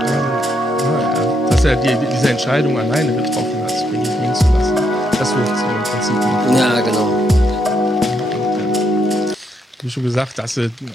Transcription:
0, 0, Header, 1, 3, 480
1, 0, Start_track
1, 0, Tempo, 722892
1, 46, Time_signature, 4, 2, 24, 8
1, 6202, End_track
2, 0, Start_track
2, 0, Title_t, "Ambient pad"
2, 0, Program_c, 0, 92
2, 0, Note_on_c, 0, 58, 86
2, 0, Note_on_c, 0, 63, 73
2, 0, Note_on_c, 0, 66, 87
2, 0, Note_on_c, 0, 73, 70
2, 0, Note_on_c, 0, 78, 81
2, 1967, Note_off_c, 0, 58, 0
2, 1967, Note_on_c, 0, 56, 82
2, 2170, Note_on_c, 0, 71, 68
2, 2836, Note_off_c, 0, 73, 0
2, 5807, Note_off_c, 0, 56, 0
2, 5807, Note_off_c, 0, 71, 0
2, 5809, Note_on_c, 0, 58, 73
2, 6202, Note_off_c, 0, 58, 0
2, 6202, Note_off_c, 0, 63, 0
2, 6202, Note_off_c, 0, 66, 0
2, 6202, Note_off_c, 0, 78, 0
2, 6202, End_track
3, 0, Start_track
3, 0, Title_t, "Drums"
3, 48, Note_on_c, 9, 82, 67
3, 114, Note_off_c, 9, 82, 0
3, 287, Note_on_c, 9, 82, 50
3, 353, Note_off_c, 9, 82, 0
3, 523, Note_on_c, 9, 82, 63
3, 590, Note_off_c, 9, 82, 0
3, 766, Note_on_c, 9, 82, 42
3, 833, Note_off_c, 9, 82, 0
3, 1005, Note_on_c, 9, 82, 72
3, 1007, Note_on_c, 9, 36, 103
3, 1072, Note_off_c, 9, 82, 0
3, 1074, Note_off_c, 9, 36, 0
3, 1245, Note_on_c, 9, 77, 58
3, 1247, Note_on_c, 9, 82, 52
3, 1311, Note_off_c, 9, 77, 0
3, 1313, Note_off_c, 9, 82, 0
3, 1484, Note_on_c, 9, 82, 64
3, 1490, Note_on_c, 9, 38, 92
3, 1550, Note_off_c, 9, 82, 0
3, 1556, Note_off_c, 9, 38, 0
3, 1965, Note_on_c, 9, 82, 65
3, 2031, Note_off_c, 9, 82, 0
3, 2208, Note_on_c, 9, 82, 50
3, 2274, Note_off_c, 9, 82, 0
3, 2448, Note_on_c, 9, 82, 62
3, 2515, Note_off_c, 9, 82, 0
3, 2686, Note_on_c, 9, 82, 48
3, 2753, Note_off_c, 9, 82, 0
3, 2923, Note_on_c, 9, 82, 72
3, 2926, Note_on_c, 9, 36, 105
3, 2989, Note_off_c, 9, 82, 0
3, 2993, Note_off_c, 9, 36, 0
3, 3165, Note_on_c, 9, 77, 60
3, 3167, Note_on_c, 9, 82, 44
3, 3232, Note_off_c, 9, 77, 0
3, 3233, Note_off_c, 9, 82, 0
3, 3404, Note_on_c, 9, 82, 64
3, 3407, Note_on_c, 9, 38, 103
3, 3471, Note_off_c, 9, 82, 0
3, 3473, Note_off_c, 9, 38, 0
3, 3886, Note_on_c, 9, 82, 70
3, 3952, Note_off_c, 9, 82, 0
3, 4128, Note_on_c, 9, 82, 46
3, 4194, Note_off_c, 9, 82, 0
3, 4364, Note_on_c, 9, 82, 65
3, 4430, Note_off_c, 9, 82, 0
3, 4602, Note_on_c, 9, 82, 50
3, 4669, Note_off_c, 9, 82, 0
3, 4845, Note_on_c, 9, 82, 65
3, 4846, Note_on_c, 9, 36, 106
3, 4912, Note_off_c, 9, 36, 0
3, 4912, Note_off_c, 9, 82, 0
3, 5082, Note_on_c, 9, 82, 41
3, 5086, Note_on_c, 9, 77, 56
3, 5149, Note_off_c, 9, 82, 0
3, 5153, Note_off_c, 9, 77, 0
3, 5326, Note_on_c, 9, 38, 94
3, 5327, Note_on_c, 9, 82, 65
3, 5392, Note_off_c, 9, 38, 0
3, 5394, Note_off_c, 9, 82, 0
3, 5806, Note_on_c, 9, 82, 63
3, 5872, Note_off_c, 9, 82, 0
3, 6048, Note_on_c, 9, 82, 44
3, 6114, Note_off_c, 9, 82, 0
3, 6202, End_track
0, 0, End_of_file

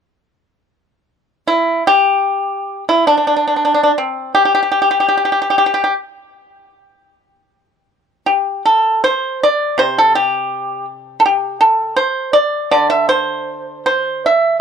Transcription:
0, 0, Header, 1, 2, 480
1, 0, Start_track
1, 0, Tempo, 500000
1, 14024, End_track
2, 0, Start_track
2, 0, Title_t, "Pipa"
2, 0, Program_c, 0, 105
2, 1416, Note_on_c, 0, 64, 50
2, 1752, Note_off_c, 0, 64, 0
2, 1797, Note_on_c, 0, 67, 60
2, 2722, Note_off_c, 0, 67, 0
2, 2773, Note_on_c, 0, 64, 51
2, 2944, Note_off_c, 0, 64, 0
2, 2948, Note_on_c, 0, 62, 59
2, 3029, Note_off_c, 0, 62, 0
2, 3048, Note_on_c, 0, 62, 37
2, 3124, Note_off_c, 0, 62, 0
2, 3140, Note_on_c, 0, 62, 42
2, 3215, Note_off_c, 0, 62, 0
2, 3230, Note_on_c, 0, 62, 33
2, 3305, Note_off_c, 0, 62, 0
2, 3336, Note_on_c, 0, 62, 40
2, 3403, Note_off_c, 0, 62, 0
2, 3420, Note_on_c, 0, 62, 36
2, 3490, Note_off_c, 0, 62, 0
2, 3502, Note_on_c, 0, 62, 42
2, 3575, Note_off_c, 0, 62, 0
2, 3595, Note_on_c, 0, 62, 35
2, 3666, Note_off_c, 0, 62, 0
2, 3681, Note_on_c, 0, 62, 44
2, 3754, Note_off_c, 0, 62, 0
2, 3820, Note_on_c, 0, 60, 46
2, 4145, Note_off_c, 0, 60, 0
2, 4172, Note_on_c, 0, 67, 59
2, 4252, Note_off_c, 0, 67, 0
2, 4275, Note_on_c, 0, 67, 42
2, 4347, Note_off_c, 0, 67, 0
2, 4365, Note_on_c, 0, 67, 48
2, 4430, Note_off_c, 0, 67, 0
2, 4527, Note_on_c, 0, 67, 43
2, 4602, Note_off_c, 0, 67, 0
2, 4625, Note_on_c, 0, 67, 37
2, 4694, Note_off_c, 0, 67, 0
2, 4711, Note_on_c, 0, 67, 43
2, 4780, Note_off_c, 0, 67, 0
2, 4801, Note_on_c, 0, 67, 38
2, 4867, Note_off_c, 0, 67, 0
2, 4882, Note_on_c, 0, 67, 36
2, 4949, Note_off_c, 0, 67, 0
2, 4967, Note_on_c, 0, 67, 32
2, 5029, Note_off_c, 0, 67, 0
2, 5040, Note_on_c, 0, 67, 39
2, 5096, Note_off_c, 0, 67, 0
2, 5108, Note_on_c, 0, 67, 35
2, 5187, Note_off_c, 0, 67, 0
2, 5200, Note_on_c, 0, 67, 44
2, 5270, Note_off_c, 0, 67, 0
2, 5282, Note_on_c, 0, 67, 40
2, 5346, Note_off_c, 0, 67, 0
2, 5357, Note_on_c, 0, 67, 45
2, 5424, Note_off_c, 0, 67, 0
2, 5435, Note_on_c, 0, 67, 41
2, 5499, Note_off_c, 0, 67, 0
2, 5510, Note_on_c, 0, 67, 46
2, 5593, Note_off_c, 0, 67, 0
2, 5604, Note_on_c, 0, 67, 43
2, 5689, Note_off_c, 0, 67, 0
2, 7933, Note_on_c, 0, 67, 46
2, 8275, Note_off_c, 0, 67, 0
2, 8309, Note_on_c, 0, 69, 49
2, 8649, Note_off_c, 0, 69, 0
2, 8677, Note_on_c, 0, 72, 64
2, 9014, Note_off_c, 0, 72, 0
2, 9057, Note_on_c, 0, 74, 65
2, 9382, Note_off_c, 0, 74, 0
2, 9386, Note_on_c, 0, 48, 46
2, 9397, Note_on_c, 0, 72, 65
2, 9562, Note_off_c, 0, 72, 0
2, 9585, Note_on_c, 0, 69, 61
2, 9744, Note_off_c, 0, 69, 0
2, 9748, Note_on_c, 0, 67, 55
2, 10414, Note_off_c, 0, 67, 0
2, 10751, Note_on_c, 0, 69, 53
2, 10802, Note_off_c, 0, 69, 0
2, 10806, Note_on_c, 0, 67, 57
2, 11131, Note_off_c, 0, 67, 0
2, 11142, Note_on_c, 0, 69, 60
2, 11476, Note_off_c, 0, 69, 0
2, 11486, Note_on_c, 0, 72, 66
2, 11502, Note_off_c, 0, 48, 0
2, 11826, Note_off_c, 0, 72, 0
2, 11839, Note_on_c, 0, 74, 66
2, 12181, Note_off_c, 0, 74, 0
2, 12206, Note_on_c, 0, 50, 50
2, 12206, Note_on_c, 0, 74, 69
2, 12377, Note_off_c, 0, 74, 0
2, 12382, Note_on_c, 0, 76, 64
2, 12557, Note_off_c, 0, 76, 0
2, 12565, Note_on_c, 0, 72, 65
2, 13274, Note_off_c, 0, 72, 0
2, 13305, Note_on_c, 0, 72, 57
2, 13664, Note_off_c, 0, 72, 0
2, 13689, Note_on_c, 0, 76, 55
2, 13982, Note_off_c, 0, 76, 0
2, 14024, Note_off_c, 0, 50, 0
2, 14024, End_track
0, 0, End_of_file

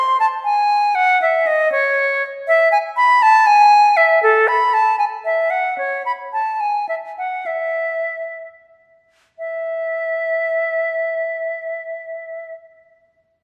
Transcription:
0, 0, Header, 1, 2, 480
1, 0, Start_track
1, 0, Key_signature, 4, "major"
1, 0, Tempo, 505476
1, 1151, Time_signature, 6, 3, 24, 8
1, 4495, Tempo, 537153
1, 6415, Tempo, 584226
1, 6895, Tempo, 624350
1, 7855, Tempo, 652884
1, 11321, End_track
2, 0, Start_track
2, 0, Title_t, "Flute"
2, 0, Program_c, 0, 73
2, 0, Note_on_c, 0, 84, 88
2, 183, Note_off_c, 0, 84, 0
2, 189, Note_on_c, 0, 81, 91
2, 246, Note_off_c, 0, 81, 0
2, 418, Note_on_c, 0, 80, 84
2, 903, Note_on_c, 0, 78, 98
2, 917, Note_off_c, 0, 80, 0
2, 1148, Note_off_c, 0, 78, 0
2, 1157, Note_on_c, 0, 76, 86
2, 1392, Note_on_c, 0, 75, 95
2, 1406, Note_off_c, 0, 76, 0
2, 1626, Note_off_c, 0, 75, 0
2, 1632, Note_on_c, 0, 73, 106
2, 2123, Note_off_c, 0, 73, 0
2, 2351, Note_on_c, 0, 76, 98
2, 2575, Note_off_c, 0, 76, 0
2, 2581, Note_on_c, 0, 80, 97
2, 2638, Note_off_c, 0, 80, 0
2, 2817, Note_on_c, 0, 83, 99
2, 3061, Note_on_c, 0, 81, 110
2, 3076, Note_off_c, 0, 83, 0
2, 3291, Note_on_c, 0, 80, 106
2, 3305, Note_off_c, 0, 81, 0
2, 3768, Note_on_c, 0, 76, 93
2, 3782, Note_off_c, 0, 80, 0
2, 4009, Note_off_c, 0, 76, 0
2, 4014, Note_on_c, 0, 69, 93
2, 4253, Note_on_c, 0, 83, 87
2, 4268, Note_off_c, 0, 69, 0
2, 4497, Note_on_c, 0, 81, 83
2, 4511, Note_off_c, 0, 83, 0
2, 4717, Note_off_c, 0, 81, 0
2, 4723, Note_on_c, 0, 80, 75
2, 4776, Note_off_c, 0, 80, 0
2, 4955, Note_on_c, 0, 76, 77
2, 5183, Note_on_c, 0, 78, 74
2, 5196, Note_off_c, 0, 76, 0
2, 5426, Note_off_c, 0, 78, 0
2, 5432, Note_on_c, 0, 73, 76
2, 5669, Note_off_c, 0, 73, 0
2, 5679, Note_on_c, 0, 83, 69
2, 5733, Note_off_c, 0, 83, 0
2, 5921, Note_on_c, 0, 81, 65
2, 6165, Note_on_c, 0, 80, 67
2, 6178, Note_off_c, 0, 81, 0
2, 6415, Note_off_c, 0, 80, 0
2, 6419, Note_on_c, 0, 76, 49
2, 6472, Note_off_c, 0, 76, 0
2, 6660, Note_on_c, 0, 78, 58
2, 6891, Note_on_c, 0, 76, 51
2, 6902, Note_off_c, 0, 78, 0
2, 7605, Note_off_c, 0, 76, 0
2, 8348, Note_on_c, 0, 76, 56
2, 10663, Note_off_c, 0, 76, 0
2, 11321, End_track
0, 0, End_of_file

